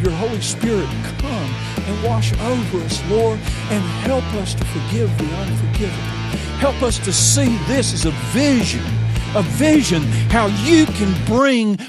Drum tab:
CC |x-x-x-x-x-x-x-x-|x-x-x-x-x-x-x-x-|x-x-x-x-x-x-x-x-|x-x-x-x-x-x-x-x-|
SD |---oo-------o---|---oo----o--o---|---oo----o--o---|---oo-------o---|
BD |o-------o-------|o-------o-------|o-------o-------|o-------o-------|

CC |x-x-x-x-x-x-x-x-|
SD |---oo----o--o---|
BD |o-------o-------|